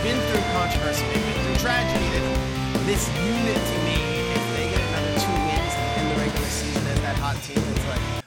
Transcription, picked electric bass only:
0, 0, Header, 1, 3, 480
1, 0, Start_track
1, 0, Key_signature, -1, "minor"
1, 0, Tempo, 400802
1, 1856, Time_signature, 4, 2, 24, 8
1, 9826, End_track
2, 0, Start_track
2, 0, Title_t, "Picked electric bass"
2, 0, Program_c, 0, 34
2, 0, Note_on_c, 0, 26, 107
2, 131, Note_off_c, 0, 26, 0
2, 181, Note_on_c, 0, 26, 97
2, 367, Note_off_c, 0, 26, 0
2, 416, Note_on_c, 0, 26, 98
2, 604, Note_off_c, 0, 26, 0
2, 659, Note_on_c, 0, 26, 95
2, 845, Note_off_c, 0, 26, 0
2, 903, Note_on_c, 0, 26, 95
2, 1087, Note_off_c, 0, 26, 0
2, 1144, Note_on_c, 0, 26, 96
2, 1328, Note_off_c, 0, 26, 0
2, 1388, Note_on_c, 0, 38, 101
2, 1570, Note_off_c, 0, 38, 0
2, 1630, Note_on_c, 0, 35, 96
2, 1812, Note_off_c, 0, 35, 0
2, 1860, Note_on_c, 0, 36, 100
2, 2045, Note_off_c, 0, 36, 0
2, 2107, Note_on_c, 0, 36, 91
2, 2290, Note_off_c, 0, 36, 0
2, 2348, Note_on_c, 0, 36, 96
2, 2530, Note_off_c, 0, 36, 0
2, 2585, Note_on_c, 0, 36, 92
2, 2768, Note_off_c, 0, 36, 0
2, 2822, Note_on_c, 0, 36, 100
2, 3006, Note_off_c, 0, 36, 0
2, 3068, Note_on_c, 0, 36, 88
2, 3250, Note_off_c, 0, 36, 0
2, 3307, Note_on_c, 0, 34, 100
2, 3489, Note_off_c, 0, 34, 0
2, 3546, Note_on_c, 0, 34, 101
2, 3728, Note_off_c, 0, 34, 0
2, 3805, Note_on_c, 0, 34, 109
2, 3980, Note_off_c, 0, 34, 0
2, 4031, Note_on_c, 0, 34, 93
2, 4211, Note_off_c, 0, 34, 0
2, 4276, Note_on_c, 0, 34, 96
2, 4454, Note_off_c, 0, 34, 0
2, 4506, Note_on_c, 0, 34, 96
2, 4688, Note_off_c, 0, 34, 0
2, 4738, Note_on_c, 0, 34, 103
2, 4923, Note_off_c, 0, 34, 0
2, 4981, Note_on_c, 0, 34, 98
2, 5165, Note_off_c, 0, 34, 0
2, 5220, Note_on_c, 0, 46, 96
2, 5404, Note_off_c, 0, 46, 0
2, 5456, Note_on_c, 0, 29, 102
2, 5642, Note_off_c, 0, 29, 0
2, 5705, Note_on_c, 0, 31, 106
2, 5888, Note_off_c, 0, 31, 0
2, 5945, Note_on_c, 0, 31, 92
2, 6128, Note_off_c, 0, 31, 0
2, 6179, Note_on_c, 0, 31, 100
2, 6364, Note_off_c, 0, 31, 0
2, 6420, Note_on_c, 0, 31, 95
2, 6605, Note_off_c, 0, 31, 0
2, 6667, Note_on_c, 0, 26, 94
2, 6849, Note_off_c, 0, 26, 0
2, 6909, Note_on_c, 0, 26, 91
2, 7090, Note_off_c, 0, 26, 0
2, 7151, Note_on_c, 0, 36, 97
2, 7519, Note_off_c, 0, 36, 0
2, 7620, Note_on_c, 0, 26, 105
2, 8065, Note_off_c, 0, 26, 0
2, 8098, Note_on_c, 0, 26, 82
2, 8320, Note_off_c, 0, 26, 0
2, 8343, Note_on_c, 0, 31, 107
2, 8563, Note_off_c, 0, 31, 0
2, 8585, Note_on_c, 0, 26, 85
2, 8805, Note_off_c, 0, 26, 0
2, 9067, Note_on_c, 0, 26, 86
2, 9286, Note_off_c, 0, 26, 0
2, 9297, Note_on_c, 0, 29, 98
2, 9522, Note_off_c, 0, 29, 0
2, 9537, Note_on_c, 0, 26, 104
2, 9826, Note_off_c, 0, 26, 0
2, 9826, End_track
3, 0, Start_track
3, 0, Title_t, "Muted picked electric bass strokes"
3, 8836, Note_on_c, 9, 29, 43
3, 8956, Note_off_c, 9, 29, 0
3, 9826, End_track
0, 0, End_of_file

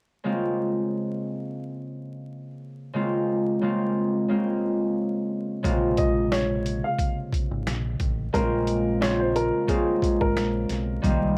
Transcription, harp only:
0, 0, Header, 1, 2, 480
1, 0, Start_track
1, 0, Key_signature, -5, "minor"
1, 0, Tempo, 674157
1, 178, Time_signature, 4, 2, 24, 8
1, 8097, End_track
2, 0, Start_track
2, 0, Title_t, "Harp"
2, 0, Program_c, 0, 46
2, 168, Note_on_c, 0, 49, 85
2, 171, Note_on_c, 0, 56, 77
2, 174, Note_on_c, 0, 58, 78
2, 178, Note_on_c, 0, 60, 87
2, 181, Note_on_c, 0, 65, 99
2, 1977, Note_off_c, 0, 65, 0
2, 2083, Note_off_c, 0, 49, 0
2, 2085, Note_off_c, 0, 56, 0
2, 2089, Note_on_c, 0, 49, 94
2, 2095, Note_off_c, 0, 58, 0
2, 2096, Note_on_c, 0, 56, 87
2, 2098, Note_on_c, 0, 58, 80
2, 2099, Note_off_c, 0, 60, 0
2, 2102, Note_on_c, 0, 60, 77
2, 2105, Note_on_c, 0, 65, 100
2, 2543, Note_off_c, 0, 58, 0
2, 2545, Note_off_c, 0, 60, 0
2, 2547, Note_off_c, 0, 65, 0
2, 2564, Note_off_c, 0, 49, 0
2, 2568, Note_off_c, 0, 56, 0
2, 2572, Note_on_c, 0, 49, 90
2, 2575, Note_on_c, 0, 56, 81
2, 2580, Note_on_c, 0, 58, 86
2, 2583, Note_on_c, 0, 60, 85
2, 2587, Note_on_c, 0, 65, 93
2, 3024, Note_off_c, 0, 58, 0
2, 3026, Note_off_c, 0, 60, 0
2, 3028, Note_off_c, 0, 65, 0
2, 3041, Note_off_c, 0, 49, 0
2, 3045, Note_off_c, 0, 56, 0
2, 3049, Note_on_c, 0, 49, 88
2, 3054, Note_on_c, 0, 56, 82
2, 3056, Note_on_c, 0, 58, 86
2, 3059, Note_on_c, 0, 60, 78
2, 3064, Note_on_c, 0, 65, 92
2, 3998, Note_off_c, 0, 49, 0
2, 4001, Note_off_c, 0, 56, 0
2, 4006, Note_on_c, 0, 49, 93
2, 4010, Note_off_c, 0, 58, 0
2, 4010, Note_on_c, 0, 56, 81
2, 4013, Note_on_c, 0, 58, 88
2, 4016, Note_on_c, 0, 48, 93
2, 4017, Note_off_c, 0, 65, 0
2, 4020, Note_on_c, 0, 65, 106
2, 4049, Note_off_c, 0, 60, 0
2, 5816, Note_off_c, 0, 65, 0
2, 5921, Note_off_c, 0, 49, 0
2, 5923, Note_off_c, 0, 56, 0
2, 5928, Note_on_c, 0, 49, 96
2, 5931, Note_off_c, 0, 58, 0
2, 5934, Note_on_c, 0, 56, 92
2, 5934, Note_on_c, 0, 58, 83
2, 5941, Note_on_c, 0, 60, 82
2, 5943, Note_on_c, 0, 65, 104
2, 5973, Note_off_c, 0, 48, 0
2, 6382, Note_off_c, 0, 58, 0
2, 6384, Note_off_c, 0, 60, 0
2, 6386, Note_off_c, 0, 65, 0
2, 6403, Note_off_c, 0, 49, 0
2, 6406, Note_off_c, 0, 56, 0
2, 6412, Note_on_c, 0, 49, 95
2, 6415, Note_on_c, 0, 56, 83
2, 6418, Note_on_c, 0, 58, 88
2, 6422, Note_on_c, 0, 60, 87
2, 6426, Note_on_c, 0, 65, 99
2, 6863, Note_off_c, 0, 58, 0
2, 6865, Note_off_c, 0, 60, 0
2, 6867, Note_off_c, 0, 65, 0
2, 6880, Note_off_c, 0, 49, 0
2, 6883, Note_off_c, 0, 56, 0
2, 6888, Note_on_c, 0, 49, 90
2, 6892, Note_on_c, 0, 56, 88
2, 6896, Note_on_c, 0, 58, 92
2, 6899, Note_on_c, 0, 60, 87
2, 6902, Note_on_c, 0, 65, 100
2, 7844, Note_on_c, 0, 51, 99
2, 7848, Note_on_c, 0, 55, 89
2, 7849, Note_off_c, 0, 58, 0
2, 7852, Note_off_c, 0, 60, 0
2, 7852, Note_on_c, 0, 58, 90
2, 7855, Note_on_c, 0, 60, 90
2, 7859, Note_on_c, 0, 63, 102
2, 7893, Note_off_c, 0, 49, 0
2, 7893, Note_off_c, 0, 56, 0
2, 8097, Note_off_c, 0, 51, 0
2, 8097, Note_off_c, 0, 55, 0
2, 8097, Note_off_c, 0, 58, 0
2, 8097, Note_off_c, 0, 60, 0
2, 8097, Note_off_c, 0, 63, 0
2, 8097, Note_off_c, 0, 65, 0
2, 8097, End_track
0, 0, End_of_file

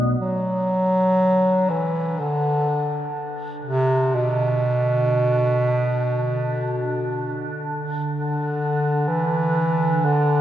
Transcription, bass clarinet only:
0, 0, Header, 1, 2, 480
1, 0, Start_track
1, 0, Tempo, 500000
1, 9991, End_track
2, 0, Start_track
2, 0, Title_t, "Bass clarinet"
2, 0, Program_c, 0, 71
2, 200, Note_on_c, 0, 54, 86
2, 1628, Note_on_c, 0, 52, 71
2, 1642, Note_off_c, 0, 54, 0
2, 2109, Note_on_c, 0, 50, 72
2, 2124, Note_off_c, 0, 52, 0
2, 3046, Note_off_c, 0, 50, 0
2, 3503, Note_on_c, 0, 48, 92
2, 3982, Note_on_c, 0, 47, 93
2, 3996, Note_off_c, 0, 48, 0
2, 7288, Note_off_c, 0, 47, 0
2, 7798, Note_on_c, 0, 50, 72
2, 8719, Note_on_c, 0, 52, 84
2, 8734, Note_off_c, 0, 50, 0
2, 9649, Note_on_c, 0, 50, 82
2, 9664, Note_off_c, 0, 52, 0
2, 9991, Note_off_c, 0, 50, 0
2, 9991, End_track
0, 0, End_of_file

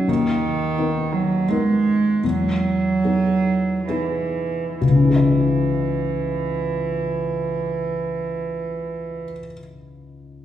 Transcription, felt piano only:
0, 0, Header, 1, 2, 480
1, 0, Start_track
1, 0, Tempo, 700117
1, 54, Time_signature, 3, 2, 24, 8
1, 1016, Tempo, 750000
1, 1496, Tempo, 794702
1, 1976, Tempo, 858369
1, 2456, Tempo, 950872
1, 5767, End_track
2, 0, Start_track
2, 0, Title_t, "Felt piano"
2, 0, Program_c, 0, 0
2, 0, Control_c, 0, 64, 127
2, 0, Note_on_c, 0, 39, 43
2, 0, Note_on_c, 0, 61, 35
2, 0, Note_on_c, 0, 63, 38
2, 0, Note_on_c, 0, 66, 39
2, 53, Note_off_c, 0, 39, 0
2, 53, Note_on_c, 0, 39, 46
2, 66, Control_c, 0, 64, 0
2, 72, Note_off_c, 0, 63, 0
2, 72, Note_off_c, 0, 66, 0
2, 73, Note_off_c, 0, 61, 0
2, 165, Control_c, 0, 64, 127
2, 513, Note_off_c, 0, 39, 0
2, 531, Note_on_c, 0, 59, 35
2, 534, Note_on_c, 0, 63, 39
2, 536, Note_on_c, 0, 70, 40
2, 990, Note_off_c, 0, 59, 0
2, 992, Note_off_c, 0, 63, 0
2, 993, Note_off_c, 0, 70, 0
2, 1025, Note_on_c, 0, 59, 37
2, 1027, Note_on_c, 0, 63, 39
2, 1030, Note_on_c, 0, 70, 42
2, 1475, Note_off_c, 0, 59, 0
2, 1476, Note_off_c, 0, 63, 0
2, 1478, Note_off_c, 0, 70, 0
2, 1497, Note_on_c, 0, 40, 38
2, 1508, Control_c, 0, 64, 0
2, 1637, Control_c, 0, 64, 127
2, 1962, Note_off_c, 0, 40, 0
2, 1982, Note_on_c, 0, 59, 31
2, 1984, Note_on_c, 0, 63, 30
2, 1987, Note_on_c, 0, 68, 35
2, 2436, Note_off_c, 0, 59, 0
2, 2437, Note_off_c, 0, 63, 0
2, 2439, Note_off_c, 0, 68, 0
2, 2454, Note_on_c, 0, 59, 30
2, 2457, Note_on_c, 0, 63, 26
2, 2458, Note_on_c, 0, 68, 29
2, 2905, Note_off_c, 0, 59, 0
2, 2907, Note_off_c, 0, 63, 0
2, 2907, Note_off_c, 0, 68, 0
2, 2924, Note_on_c, 0, 37, 27
2, 2940, Control_c, 0, 64, 0
2, 2958, Note_on_c, 0, 49, 28
2, 2995, Note_on_c, 0, 61, 28
2, 3028, Note_on_c, 0, 63, 26
2, 3065, Note_on_c, 0, 68, 27
2, 3066, Control_c, 0, 64, 127
2, 3100, Note_on_c, 0, 75, 26
2, 5159, Note_off_c, 0, 37, 0
2, 5193, Note_off_c, 0, 49, 0
2, 5230, Note_off_c, 0, 61, 0
2, 5263, Note_off_c, 0, 63, 0
2, 5300, Note_off_c, 0, 68, 0
2, 5335, Note_off_c, 0, 75, 0
2, 5767, End_track
0, 0, End_of_file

